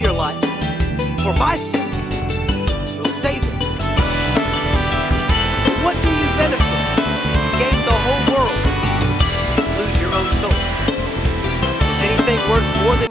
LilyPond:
<<
  \new Staff \with { instrumentName = "Clean electric guitar" } { \time 7/8 \key g \major \tempo 4 = 161 d''4 b'8 g'4 b'8 e''8 | a'4 g'8 fis'4 a'8 b'8 | d''4 b'8 g'4 b'8 e''8 | d''4 e''8 d''4 e''8 d''8 |
b'4 c''8 a'4 g'8 c''8 | d''4 e''8 d''4 e''8 d''8 | b'4 d''8 b'4 g'8 b'8 | d''4 e''8 d''4 e''8 d''8 |
b'4 c''8 a'4 g'8 c''8 | d''4 e''8 d''4 e''8 d''8 | }
  \new Staff \with { instrumentName = "Trumpet" } { \time 7/8 \key g \major r2. r8 | r2. r8 | r2. a'8 | b'4 a'4 g'4 g'8 |
a'4. r8 g'4 r8 | a'4 b'4 c''4 d''8 | b'4 r8 d'8 fis'4 r8 | r2. r8 |
r2. r8 | a'4 c''8 b'8 a'4. | }
  \new Staff \with { instrumentName = "Overdriven electric guitar" } { \time 7/8 \key g \major r2. r8 | r2. r8 | r2. r8 | <e g b e'>2.~ <e g b e'>8 |
<e g c' e'>2.~ <e g c' e'>8 | <d a c' fis'>2.~ <d a c' fis'>8 | <g, d g b d'>2.~ <g, d g b d'>8 | <e g b e'>2.~ <e g b e'>8 |
<e g c' e'>2.~ <e g c' e'>8 | <d a c' fis'>2.~ <d a c' fis'>8 | }
  \new Staff \with { instrumentName = "Clean electric guitar" } { \clef bass \time 7/8 \key g \major << { g4 g4 d'4 g'8 | r4 b4 d'4 e'8~ | e'4 b2~ b8 | r2. r8 |
r2. r8 | r2. r8 | r2. r8 | r2. r8 |
r2. r8 | r2. r8 | } \\ { e,4. e4 b,4 | g,4. d4 g,4 | g,4. d8 a,8 g,8 fis,8 | r2. r8 |
r2. r8 | r2. r8 | r2. r8 | r2. r8 |
r2. r8 | r2. r8 | } >> }
  \new Staff \with { instrumentName = "Fingered electric bass" } { \clef bass \time 7/8 \key g \major e,,8 r4 d,16 r16 e,,16 d,8. e,8 | g,,8 r4 e,,16 r16 g,,16 e,,8. g,8 | g,,8 r4 e,,16 r16 g,,16 e,,8. fis,,8 | e,,8. b,,16 r16 e,,16 r16 e,,8. e,,16 r16 e,,16 r16 |
e,,8. g,,16 r16 e,,16 r16 e,,8. e,,8 c,16 r16 | d,8. a,,16 r16 d,16 r16 d,8. d,16 r16 d,16 r16 | g,,8. d,16 r16 g,,16 r16 g,,8. g,,8 b,,16 r16 | e,,8. b,,16 r16 e,,16 r16 e,,8. e,,16 r16 e,,16 r16 |
e,,8. g,,16 r16 e,,16 r16 e,,8. e,,8 c,16 r16 | d,8. a,,16 r16 d,16 r16 d,8. d,8 a,,16 r16 | }
  \new DrumStaff \with { instrumentName = "Drums" } \drummode { \time 7/8 <hh bd>8 <hh sn>8 <hh sn>8 <hh sn>8 <hh bd>8 hh8 hh8 | <hh bd>8 hh8 <hh sn>8 hh8 <hh sn>8 hh8 <hh bd sn>8 | <hh bd>8 hh8 <hh sn>8 hh8 <hh bd sn>8 <hh sn>8 hh8 | <cymc bd>8 cymr8 <cymr sn>8 cymr8 <bd cymr sn>8 cymr8 <bd cymr sn>8 |
<bd cymr>8 cymr8 <cymr sn>8 cymr8 <bd cymr sn>8 <cymr sn>8 <cymr sn>8 | <cymc bd>8 <cymr sn>8 <cymr sn>8 cymr8 <bd cymr>8 cymr8 <bd cymr sn>8 | <bd cymr>8 cymr8 <cymr sn>8 <cymr sn>8 <bd sn>8 toml8 tomfh8 | <cymc bd>8 cymr8 <cymr sn>8 cymr8 <bd cymr>8 cymr8 <bd cymr>8 |
<bd cymr>8 cymr8 <cymr sn>8 cymr8 <bd cymr>8 cymr8 cymr8 | <cymc bd>8 <cymr sn>8 <cymr sn>8 cymr8 <bd cymr sn>8 <cymr sn>8 <bd cymr sn>8 | }
>>